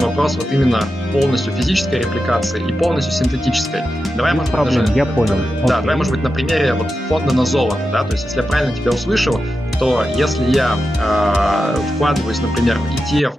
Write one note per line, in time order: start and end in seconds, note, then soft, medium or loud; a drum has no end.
0.00 0.36 F2 medium
0.00 0.40 F3 medium
0.00 3.21 G3 medium
0.00 0.41 G3 medium
0.00 3.21 C4 medium
0.00 0.41 C4 medium
0.00 0.41 D#4 medium
0.00 3.21 F4 medium
0.00 0.39 G4 medium
0.00 0.83 F5 medium
0.00 closed hi-hat medium
0.40 0.81 G3 soft
0.40 0.82 C4 soft
0.40 0.81 F4 medium
0.40 0.81 G4 medium
0.40 closed hi-hat medium
0.61 0.79 F2 medium
0.80 1.17 F2 medium
0.80 1.21 F3 medium
0.80 1.22 G3 medium
0.80 1.22 C4 medium
0.80 1.20 D#4 medium
0.80 1.20 G4 medium
0.80 snare loud
0.80 closed hi-hat medium
1.21 1.57 G2 medium
1.21 1.62 G3 soft
1.21 1.62 C4 medium
1.21 1.62 D#4 medium
1.21 1.62 G4 soft
1.21 closed hi-hat soft
1.62 1.98 F2 medium
1.62 2.03 F3 medium
1.62 2.03 G3 medium
1.62 2.03 C4 medium
1.62 2.02 D4 medium
1.62 2.01 G4 medium
1.62 kick medium
1.62 closed hi-hat medium
2.02 2.39 F2 medium
2.02 2.43 G3 soft
2.02 2.44 C4 soft
2.02 2.84 D#4 medium
2.02 2.43 G4 soft
2.02 2.80 C5 loud
2.02 closed hi-hat soft
2.43 2.79 F2 medium
2.43 2.84 F3 soft
2.43 2.84 G3 medium
2.43 2.84 C4 medium
2.43 2.82 G4 medium
2.43 snare loud
2.43 closed hi-hat medium
2.78 2.87 F5 medium
2.83 3.19 F2 medium
2.83 3.25 G3 soft
2.83 3.25 C4 soft
2.83 3.24 G4 medium
2.83 3.27 D#5 loud
2.83 closed hi-hat soft
3.24 3.60 D#2 loud
3.24 3.65 D#3 medium
3.24 6.45 D#3 medium
3.24 6.45 A#3 medium
3.24 3.65 A#3 medium
3.24 3.65 D4 medium
3.24 3.65 D#4 medium
3.24 6.45 G4 medium
3.24 3.63 G4 medium
3.24 4.50 F5 loud
3.24 kick medium
3.24 closed hi-hat medium
3.64 4.05 A#3 soft
3.64 4.06 D4 soft
3.64 4.05 F4 medium
3.64 4.05 G4 medium
3.64 closed hi-hat medium
3.85 4.03 D#2 medium
4.05 4.41 D#2 medium
4.05 4.46 D#3 medium
4.05 4.47 A#3 medium
4.05 4.47 D4 medium
4.05 4.45 D#4 medium
4.05 4.45 G4 medium
4.05 snare loud
4.05 closed hi-hat medium
4.46 4.82 F2 medium
4.46 4.86 A#3 soft
4.46 4.86 D#4 medium
4.46 4.87 G4 medium
4.46 4.88 D#5 medium
4.46 kick medium
4.46 closed hi-hat medium
4.86 5.22 D#2 medium
4.86 5.27 D#3 medium
4.86 5.28 A#3 medium
4.86 5.27 D4 medium
4.86 5.28 D4 medium
4.86 5.26 G4 medium
4.86 6.05 D5 medium
4.86 kick medium
4.86 closed hi-hat medium
5.27 5.63 D#2 medium
5.27 5.67 A#3 soft
5.27 5.68 D4 soft
5.27 6.08 D#4 medium
5.27 5.68 G4 medium
5.27 closed hi-hat soft
5.67 6.03 D#2 medium
5.67 6.08 D#3 medium
5.67 6.09 A#3 medium
5.67 6.09 D4 medium
5.67 6.06 G4 medium
5.67 snare loud
5.67 closed hi-hat medium
6.08 6.44 D#2 medium
6.08 6.49 A#3 soft
6.08 6.50 D4 medium
6.08 6.49 G4 medium
6.08 closed hi-hat soft
6.48 6.85 F2 medium
6.48 6.89 F3 medium
6.48 8.10 G3 medium
6.48 6.90 G3 medium
6.48 8.10 C4 medium
6.48 6.89 C4 medium
6.48 6.89 D#4 medium
6.48 8.10 F4 medium
6.48 6.87 G4 medium
6.48 7.34 F5 loud
6.48 closed hi-hat medium
6.89 7.29 G3 soft
6.89 7.31 C4 soft
6.89 7.30 F4 medium
6.89 7.30 G4 soft
6.89 closed hi-hat medium
7.10 7.28 F2 medium
7.29 7.66 F2 medium
7.29 7.70 F3 medium
7.29 7.71 G3 medium
7.29 7.70 C4 medium
7.29 7.69 D#4 medium
7.29 7.68 G4 medium
7.29 8.15 D#5 loud
7.29 snare loud
7.29 closed hi-hat medium
7.69 8.06 G2 medium
7.69 8.11 G3 soft
7.69 8.12 C4 soft
7.69 8.10 D#4 medium
7.69 8.11 G4 soft
7.69 closed hi-hat medium
8.10 8.47 A#1 medium
8.10 8.51 A#2 medium
8.10 8.52 F3 medium
8.10 9.72 G#3 medium
8.10 8.52 G#3 medium
8.10 9.72 A#3 medium
8.10 8.52 D4 medium
8.10 9.72 D4 medium
8.10 8.52 D4 medium
8.10 8.50 F4 medium
8.10 9.34 D5 medium
8.10 kick medium
8.10 closed hi-hat medium
8.51 8.87 A#1 medium
8.51 8.92 G#3 soft
8.51 8.93 D4 soft
8.51 8.92 F4 medium
8.51 9.33 F4 medium
8.51 kick medium
8.51 closed hi-hat soft
8.91 9.28 A#1 medium
8.91 9.32 F3 medium
8.91 9.33 G#3 medium
8.91 9.33 D4 medium
8.91 9.31 F4 medium
8.91 snare loud
8.91 closed hi-hat medium
9.32 9.68 A#1 medium
9.32 9.73 G#3 soft
9.32 9.74 D4 soft
9.32 9.73 F4 medium
9.32 closed hi-hat soft
9.73 10.09 D#2 loud
9.73 10.13 D#3 medium
9.73 12.94 D#3 medium
9.73 10.14 G3 medium
9.73 12.94 C4 medium
9.73 10.14 C4 medium
9.73 13.20 F4 medium
9.73 10.12 F4 medium
9.73 10.54 G4 medium
9.73 12.94 G4 medium
9.73 10.57 D#5 loud
9.73 kick loud
9.73 ride medium
10.13 10.50 D#2 medium
10.13 10.54 G3 soft
10.13 10.55 C4 medium
10.13 10.54 F4 medium
10.13 ride soft
10.54 10.90 D#2 loud
10.54 10.95 D#3 medium
10.54 10.95 G3 medium
10.54 10.95 C4 medium
10.54 10.95 F4 medium
10.54 10.93 F4 medium
10.54 11.39 F5 loud
10.54 snare loud
10.54 ride medium
10.54 tambourine medium
10.94 11.48 D#2 loud
10.94 11.35 G3 soft
10.94 11.36 C4 soft
10.94 11.33 D#4 medium
10.94 11.35 F4 medium
10.94 kick medium
10.94 ride soft
11.34 11.75 D#3 medium
11.34 11.76 G3 medium
11.34 11.76 C4 medium
11.34 12.16 D#4 medium
11.34 11.74 F4 medium
11.34 12.20 G5 loud
11.34 kick loud
11.34 ride medium
11.75 12.12 D#2 loud
11.75 12.15 G3 soft
11.75 12.16 C4 medium
11.75 12.16 F4 medium
11.75 ride soft
12.15 12.52 D#2 loud
12.15 12.56 D#3 medium
12.15 12.57 G3 medium
12.15 12.57 C4 medium
12.15 12.55 F4 medium
12.15 12.99 A#5 loud
12.15 snare loud
12.15 ride medium
12.15 tambourine medium
12.56 12.93 D#2 medium
12.56 12.97 G3 medium
12.56 12.97 A#3 medium
12.56 12.98 C4 soft
12.56 12.97 F4 medium
12.56 ride soft
12.97 13.20 D#2 loud
12.97 13.20 D#3 medium
12.97 13.20 G3 loud
12.97 13.20 G#3 medium
12.97 13.20 A#3 medium
12.97 13.20 C#4 medium
12.97 13.20 F4 medium
12.97 13.20 A#4 medium
12.97 13.20 G#5 medium
12.97 13.20 G#5 loud
12.97 ride medium